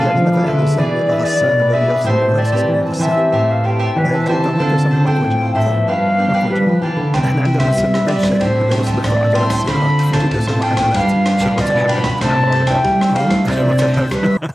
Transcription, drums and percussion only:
7.14 kick medium
7.14 cross-stick medium
7.14 ride soft
7.45 ride soft
7.60 kick medium
7.60 cross-stick medium
7.60 ride soft
7.77 kick medium
7.77 ride soft
7.94 cross-stick medium
8.08 ride medium
8.23 kick medium
8.23 cross-stick medium
8.23 ride soft
8.41 kick medium
8.41 ride medium
8.71 cross-stick medium
8.71 ride medium
8.87 kick medium
8.87 ride soft
9.04 kick medium
9.04 cross-stick medium
9.04 ride soft
9.35 ride soft
9.50 kick medium
9.50 cross-stick medium
9.50 ride soft
9.67 kick medium
9.67 cross-stick medium
9.67 ride soft
9.99 ride soft
10.13 kick medium
10.13 cross-stick medium
10.13 ride soft
10.31 kick medium
10.31 ride soft
10.47 cross-stick medium
10.62 ride soft
10.77 kick medium
10.77 cross-stick medium
10.77 ride soft
10.94 kick medium
10.94 ride soft
11.26 cross-stick medium
11.26 ride soft
11.40 kick medium
11.40 ride soft
11.58 kick medium
11.58 cross-stick medium
11.58 ride soft
11.89 ride medium
12.04 kick medium
12.04 cross-stick medium
12.04 ride soft
12.21 kick medium
12.21 cross-stick medium
12.21 ride soft
12.52 ride soft
12.67 kick medium
12.67 cross-stick medium
12.67 ride soft
12.84 kick medium
12.84 ride soft
13.01 cross-stick medium
13.16 ride soft
13.31 kick medium
13.31 cross-stick medium
13.31 ride medium
13.48 kick medium
13.48 ride soft
13.79 cross-stick medium
13.79 ride medium
13.94 kick medium
13.94 ride medium
14.11 kick medium
14.11 cross-stick medium
14.11 ride soft

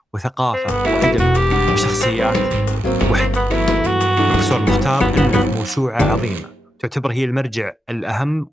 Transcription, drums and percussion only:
0.68 high bongo medium
0.68 high conga soft
0.68 long guiro medium
0.68 maracas medium
0.85 high conga soft
0.85 high timbale medium
0.85 claves medium
0.85 maracas soft
1.01 high bongo medium
1.01 high conga medium
1.01 high timbale medium
1.01 low timbale medium
1.01 short guiro medium
1.01 maracas soft
1.18 high conga soft
1.18 short guiro medium
1.18 maracas medium
1.35 high bongo medium
1.35 high conga soft
1.35 high timbale medium
1.35 long guiro medium
1.35 maracas medium
1.51 high conga soft
1.51 high timbale medium
1.51 claves medium
1.51 maracas soft
1.68 high bongo medium
1.68 low bongo medium
1.68 high conga medium
1.68 low timbale medium
1.68 short guiro medium
1.68 maracas soft
1.84 high conga soft
1.84 high timbale medium
1.84 short guiro medium
1.84 maracas medium
2.01 high bongo medium
2.01 high conga soft
2.01 high timbale medium
2.01 long guiro medium
2.01 claves medium
2.01 maracas medium
2.18 high conga soft
2.18 maracas soft
2.35 high bongo medium
2.35 high conga medium
2.35 high timbale medium
2.35 low timbale medium
2.35 short guiro medium
2.35 claves medium
2.35 maracas soft
2.51 high bongo soft
2.51 high conga soft
2.51 high timbale medium
2.51 short guiro medium
2.51 maracas medium
2.67 high bongo medium
2.67 high conga soft
2.67 long guiro medium
2.67 maracas medium
2.84 high bongo soft
2.84 high conga soft
2.84 maracas soft
3.01 high bongo medium
3.01 low bongo medium
3.01 high conga medium
3.01 high timbale medium
3.01 low timbale medium
3.01 short guiro medium
3.01 claves medium
3.01 maracas soft
3.17 high bongo soft
3.17 short guiro medium
3.17 maracas medium
3.34 high bongo medium
3.34 high conga soft
3.34 long guiro medium
3.34 maracas medium
3.51 high conga soft
3.51 high timbale medium
3.51 claves medium
3.51 maracas soft
3.68 high bongo medium
3.68 high conga medium
3.68 high timbale medium
3.68 low timbale medium
3.68 short guiro medium
3.68 maracas soft
3.84 high conga soft
3.84 short guiro medium
3.84 maracas medium
4.00 high bongo medium
4.00 high conga soft
4.00 high timbale medium
4.00 long guiro medium
4.00 maracas medium
4.17 high conga soft
4.17 high timbale medium
4.17 claves medium
4.17 maracas soft
4.34 high bongo medium
4.34 low bongo medium
4.34 high conga medium
4.34 low timbale medium
4.34 short guiro medium
4.34 maracas soft
4.50 high conga soft
4.50 high timbale medium
4.50 short guiro medium
4.50 maracas medium
4.67 low bongo loud
4.67 high conga medium
4.67 high timbale loud
4.67 long guiro medium
4.67 claves medium
4.67 maracas medium
5.00 low bongo medium
5.00 high conga loud
5.00 high timbale medium
5.00 long guiro medium
5.00 claves medium
5.00 maracas medium
5.17 low bongo medium
5.17 high conga loud
5.17 high timbale loud
5.17 long guiro loud
5.17 claves loud
5.17 maracas medium
5.33 low bongo medium
5.33 high conga medium
5.33 high timbale loud
5.33 long guiro medium
5.33 claves medium
5.33 maracas medium
5.99 low bongo loud
5.99 low conga loud
5.99 low timbale loud
5.99 long guiro medium
5.99 claves loud
5.99 maracas loud

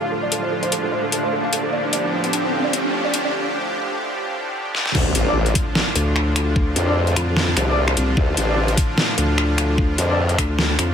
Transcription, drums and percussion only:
0.32 closed hi-hat medium
0.63 closed hi-hat soft
0.72 closed hi-hat medium
1.12 closed hi-hat medium
1.53 closed hi-hat medium
1.93 closed hi-hat medium
2.24 closed hi-hat soft
2.33 closed hi-hat medium
2.73 closed hi-hat medium
3.14 closed hi-hat medium
4.75 snare medium
4.86 snare medium
4.95 kick loud
4.95 crash loud
5.15 closed hi-hat medium
5.46 closed hi-hat soft
5.55 kick loud
5.55 closed hi-hat medium
5.75 snare loud
5.96 closed hi-hat medium
6.16 finger snap medium
6.36 finger snap medium
6.36 closed hi-hat medium
6.56 kick loud
6.76 closed hi-hat medium
7.07 closed hi-hat soft
7.16 finger snap medium
7.16 closed hi-hat medium
7.37 snare loud
7.57 finger snap medium
7.57 closed hi-hat medium
7.88 finger snap medium
7.97 closed hi-hat medium
8.17 kick loud
8.37 closed hi-hat medium
8.68 closed hi-hat soft
8.77 kick loud
8.77 closed hi-hat medium
8.98 snare loud
9.18 closed hi-hat medium
9.38 finger snap soft
9.58 finger snap medium
9.58 closed hi-hat medium
9.78 kick loud
9.98 closed hi-hat medium
10.29 closed hi-hat soft
10.38 finger snap medium
10.38 kick medium
10.38 closed hi-hat medium
10.59 snare loud
10.79 finger snap medium
10.79 closed hi-hat medium

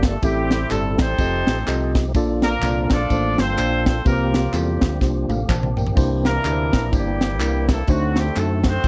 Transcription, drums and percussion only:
0.03 kick loud
0.03 snare loud
0.03 ride medium
0.03 tambourine medium
0.23 kick loud
0.23 ride medium
0.23 tambourine medium
0.51 snare loud
0.51 ride medium
0.51 tambourine soft
0.71 clap medium
0.71 ride medium
0.71 tambourine medium
0.98 kick loud
0.98 snare loud
0.98 ride medium
0.98 tambourine medium
1.18 kick loud
1.18 ride medium
1.18 tambourine medium
1.47 snare loud
1.47 ride medium
1.47 tambourine medium
1.67 clap loud
1.67 ride medium
1.67 tambourine loud
1.95 kick medium
1.95 snare loud
1.95 ride medium
1.95 tambourine medium
2.15 kick loud
2.15 ride medium
2.15 tambourine medium
2.42 snare loud
2.42 ride soft
2.42 tambourine soft
2.62 clap medium
2.62 ride medium
2.62 tambourine loud
2.90 kick medium
2.90 snare loud
2.90 ride medium
2.90 tambourine medium
3.10 kick medium
3.10 ride medium
3.10 tambourine medium
3.38 snare loud
3.38 ride medium
3.38 tambourine medium
3.58 clap medium
3.58 ride medium
3.58 tambourine loud
3.86 kick medium
3.86 snare loud
3.86 ride medium
3.86 tambourine medium
4.06 kick loud
4.06 ride medium
4.06 tambourine medium
4.34 snare loud
4.34 ride soft
4.34 tambourine medium
4.54 clap medium
4.54 ride medium
4.54 tambourine medium
4.81 kick medium
4.81 snare loud
4.81 ride medium
4.81 tambourine medium
5.01 kick loud
5.01 snare medium
5.01 tambourine medium
5.30 high tom medium
5.30 tambourine medium
5.49 kick loud
5.49 clap loud
5.49 mid tom medium
5.49 tambourine loud
5.63 mid tom medium
5.77 floor tom medium
5.77 tambourine medium
5.87 floor tom medium
5.97 kick loud
5.97 crash medium
5.97 tambourine medium
6.25 snare loud
6.25 ride soft
6.25 tambourine soft
6.45 clap medium
6.45 ride medium
6.45 tambourine loud
6.73 kick medium
6.73 snare loud
6.73 ride medium
6.73 tambourine medium
6.93 kick loud
6.93 ride medium
6.93 tambourine medium
7.21 snare loud
7.21 ride medium
7.21 tambourine medium
7.40 clap loud
7.40 ride medium
7.40 tambourine loud
7.69 kick medium
7.69 snare loud
7.69 ride medium
7.69 tambourine medium
7.87 kick loud
7.87 ride medium
7.87 tambourine medium
8.16 snare loud
8.16 ride medium
8.16 tambourine soft
8.36 clap medium
8.36 ride medium
8.36 tambourine medium
8.64 kick loud
8.64 snare loud
8.64 ride medium
8.64 tambourine medium
8.84 kick loud
8.84 ride medium

